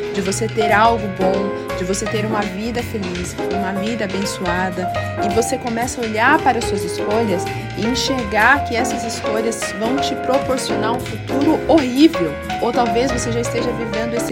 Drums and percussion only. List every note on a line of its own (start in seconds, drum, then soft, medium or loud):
0.02 snare soft
0.13 snare soft
0.25 kick soft
0.25 hi-hat pedal medium
0.25 ride medium
0.49 ride soft
0.61 kick soft
0.61 ride medium
0.85 kick medium
0.85 ride medium
0.98 hi-hat pedal medium
1.21 ride soft
1.33 kick soft
1.33 ride medium
1.69 kick soft
1.69 hi-hat pedal soft
1.69 ride medium
1.93 ride soft
2.06 kick soft
2.06 ride medium
2.42 kick soft
2.42 hi-hat pedal medium
2.42 ride medium
2.65 kick soft
2.78 kick soft
2.78 ride medium
3.02 snare soft
3.14 kick soft
3.14 hi-hat pedal medium
3.14 ride medium
3.38 ride soft
3.50 kick soft
3.50 ride medium
3.86 kick soft
3.86 hi-hat pedal medium
3.86 ride medium
4.09 snare soft
4.09 ride soft
4.22 kick soft
4.22 ride medium
4.45 kick medium
4.45 ride medium
4.58 hi-hat pedal medium
4.94 kick soft
4.94 ride medium
5.30 kick soft
5.30 hi-hat pedal medium
5.30 ride medium
5.67 kick soft
5.67 ride medium
6.02 kick soft
6.02 hi-hat pedal medium
6.02 ride medium
6.38 kick soft
6.38 ride medium
6.61 kick medium
6.61 ride medium
6.74 hi-hat pedal medium
6.98 ride soft
7.10 kick soft
7.10 ride medium
7.46 kick soft
7.46 hi-hat pedal medium
7.46 ride medium
7.70 ride soft
7.82 kick soft
7.82 ride medium
8.05 kick soft
8.18 kick soft
8.18 hi-hat pedal medium
8.18 ride medium
8.42 ride medium
8.54 kick soft
8.90 kick soft
8.90 hi-hat pedal medium
8.90 ride medium
9.02 snare soft
9.13 snare soft
9.13 ride soft
9.26 kick soft
9.26 ride medium
9.62 kick soft
9.62 hi-hat pedal medium
9.62 ride medium
9.86 ride soft
9.98 kick soft
9.98 ride medium
10.33 kick soft
10.33 hi-hat pedal medium
10.33 ride medium
10.57 ride soft
10.69 kick soft
10.69 ride medium
11.05 kick soft
11.05 hi-hat pedal medium
11.05 ride medium
11.29 ride soft
11.41 kick soft
11.41 ride medium
11.64 kick soft
11.77 kick soft
11.77 hi-hat pedal medium
11.77 ride medium
12.01 ride soft
12.13 kick soft
12.13 ride medium
12.49 kick soft
12.49 hi-hat pedal soft
12.49 ride medium
12.73 ride soft
12.85 kick soft
12.85 ride medium
13.08 kick medium
13.08 ride medium
13.22 hi-hat pedal medium
13.45 ride soft
13.57 kick soft
13.57 ride medium
13.93 kick soft
13.93 hi-hat pedal medium
13.93 ride medium
14.17 ride soft